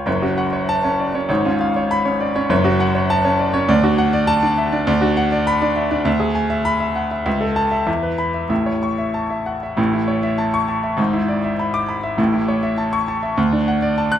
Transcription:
0.06 F#1 F#2 C#5
0.22 C#4 F#4
0.38 F#5
0.53 C#5
0.69 A5
0.84 C#4 C#5
1.00 D5
1.15 C#4 C#5
1.29 G#1 G#2 C#5
1.45 C#4 F4
1.61 F5
1.76 C#5
1.91 B5
2.05 C#4 C#5
2.20 D5
2.35 C#4 C#5
2.49 F#1 F#2 C#5
2.64 C#4 F#4
2.80 F#5
2.95 C#5
3.10 A5
3.25 C#4 C#5
3.39 D5
3.54 C#4 C#5
3.69 D2 D5
3.83 D4 F#4
3.98 F#5
4.13 D5
4.27 A5
4.42 D4 D5
4.58 E5
4.72 D4 D5
4.87 D2 D5
5.01 D4 F#4
5.17 F#5
5.32 D5
5.47 B5
5.62 D4 D5
5.76 E5
5.91 D4 D5
6.05 D2 E5
6.20 G#4
6.35 G#5
6.50 E5
6.65 B5
6.80 E5
6.96 F#5
7.11 E5
7.26 C#2 E5
7.41 A4
7.56 A5
7.71 E5
7.87 E2 E5
8.03 B4
8.18 B5
8.34 E5
8.49 A1 A2 E5
8.66 C#5
8.83 C#6
8.98 E5
9.14 A5
9.30 E5
9.46 F#5
9.63 E5
9.77 A1 A2
9.93 E4
10.08 C#5
10.23 E5
10.38 A5
10.54 C#6
10.68 A5
10.83 E5
10.97 G#1 G#2
11.13 E4
11.28 D5
11.44 E5
11.59 B5
11.74 D6
11.89 B5
12.03 E5
12.17 A1 A2
12.33 E4
12.48 C#5
12.63 E5
12.78 A5
12.93 C#6
13.08 A5
13.23 E5
13.37 D2
13.52 D4
13.68 F#5
13.82 D5
13.98 A5
14.12 F#6

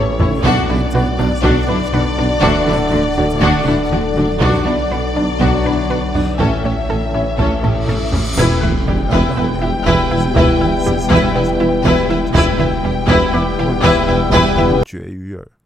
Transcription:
Already playing: A1 E3 A3 C#4 E4 G4 A4 C#5 A5
0.19 A1 A2 C#4 E4, taiko low
0.43 B1 B2 D3 B3 D4 F#4 B4 D5 F#5, taiko
0.68 B1 B2 D4 E4
0.93 B1 B2 D4 F#4 B4 F#5
1.18 B1 B2 D4
1.42 B1 B2 B3 D4 F#4, taiko
1.68 B1 B2 D4 E4 B4
1.92 B1 B2 D4 F#4 B4
2.17 B1 B2 D4, taiko low
2.40 D1 D2 D3 D4 F#4 A4 E5, taiko
2.66 D2 D3 F#3 D4 E4
2.91 D2 D3 D4 F#4
3.17 D2 D3 F#3 D4
3.41 D2 D3 D4 F#4, taiko
3.66 D2 D3 D4 E4
3.91 D2 D3 D4 F#4
4.16 D2 D3 F#3 D4, taiko low
4.41 B1 B2 F#3 B3 D4 F#4 B4 D5, taiko
4.65 B1 B2 D4 E4 D5
4.90 B1 B2 D4 F#4 B4
5.15 B1 B2 D4
5.40 B1 B2 B3 D4 F#4, taiko
5.64 B1 B2 D4 E4 B4
5.89 B1 B2 D4 F#4 B4
6.14 B1 B2 D4, taiko low
6.38 A1 A2 E3 A3 C#4 E4 A4 E5 G5, taiko, cymbal swell
6.64 A1 A2 C#4 G4
6.89 A1 A2 C#4 A4
7.13 A1 A2 C#4 E4
7.38 A1 A2 A3 C#4 A4, taiko
7.62 A1 A2 C#4 G4 A4, taiko low-mid
7.87 A1 A2 C#4 A4, taiko low-mid
8.12 A1 A2 C#4 E4, taiko low
8.37 E1 E2 E3 G3 B3 E4 B4 G5, taiko, sub drop
8.60 E1 E2 E4 B4 F#6, taiko mid
8.86 E1 E2 G3 E4 G4
9.11 E1 E2 E3 E4 B4, taiko
9.37 E1 E2 B3 E4 B4
9.62 E1 E2 E4 G4
9.86 E1 E2 E3 E4 B4, taiko
10.11 E1 E2 E4 B4
10.36 E1 E2 E3 E4 B4, taiko
10.60 E1 E2 E4 B4, taiko mid
10.86 E1 E2 G3 E4 G4
11.10 E1 E2 E3 E4 B4, taiko
11.35 E1 E2 B3 E4 B4
11.60 E1 E2 E4 G4
11.84 E1 E2 E3 E4 B4, taiko
12.09 E1 E2 E4 B4
12.34 E1 E2 E3 G3 B3 E4 B4 G5, taiko
12.59 E1 E2 E4 B4, taiko mid
12.83 E1 E2 G3 E4 G4
13.08 E1 E2 E3 E4 B4 B5, taiko
13.33 E1 E2 B3 E4 B4 D6
13.58 E1 E2 E4 G4
13.82 E1 E2 E3 E4 B4 E5 E6, taiko
14.08 E1 E2 E4 B4
14.32 E1 E2 E3 E4 B4, taiko
14.57 E1 E2 E4 B4, taiko mid

